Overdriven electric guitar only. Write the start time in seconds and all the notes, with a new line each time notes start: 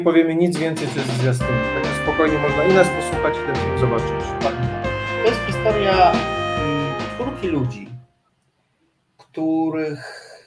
1.41 C3 D#3 C4 D4 G4
1.62 C4 D4 G4
1.84 C3 D#3 C4 D4 G4
2.06 C4 D4 G4
2.27 D#3 C4 D4 G4
2.69 C3 D#3 C4 D4 G4
2.91 A#3 D#4 F4
3.12 D#3 G3 A#3 D#4 F4
3.33 A#3 D#4 F4
3.54 D#3 G3 A#3 D#4 F4
3.77 A#3 D#4 F4
3.97 G3 A#3 D#4 F4
4.41 D#3 G3 A#3 D#4 F4
4.62 A#3 D#4 F4
4.85 G#2 D#3 F3 G#3 C4 F4
5.06 F3 G#3 C4 F4
5.27 G#2 D#3 F3 G#3 C4 F4
5.50 F3 G#3 C4 F4
5.71 F3 G#3 C4 F4
6.15 G#2 D#3 F3 G#3 C4 F4
6.36 F3 G#3 C4 F4
6.57 G#2 D#3 F3 G#3 C4 F4
6.79 F3 G#3 C4 F4
7.00 G#2 D#3 F3 G#3 C4 F4
7.22 F3 G#3 C4 F4
7.42 F3 G#3 C4 F4
7.86 G#2 D#3 F3 G#3 C4 F4
8.07 F3 G#3 C4 F4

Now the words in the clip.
powiemy nic więcej, co jest w zwiastunie. Także spokojnie można i nas posłuchać, i ten film zobaczyć. Dokładnie tak. To jest historia mm, czwórki ludzi, których